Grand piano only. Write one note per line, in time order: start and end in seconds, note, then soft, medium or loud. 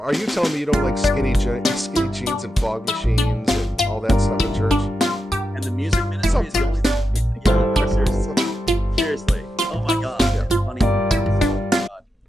0.72 4.05 G3 medium
0.72 4.05 D4 medium
0.72 4.06 F4 medium
0.72 4.06 A#4 medium
4.09 7.41 G3 medium
4.09 7.41 D4 medium
4.09 7.41 F4 medium
4.09 7.41 A#4 medium
7.46 10.77 G3 medium
7.46 10.77 E4 medium
7.46 10.77 A4 medium
7.46 10.78 C5 medium
10.80 11.88 G3 medium
10.80 11.88 F4 medium
10.80 11.88 A#4 medium
10.80 11.88 D5 medium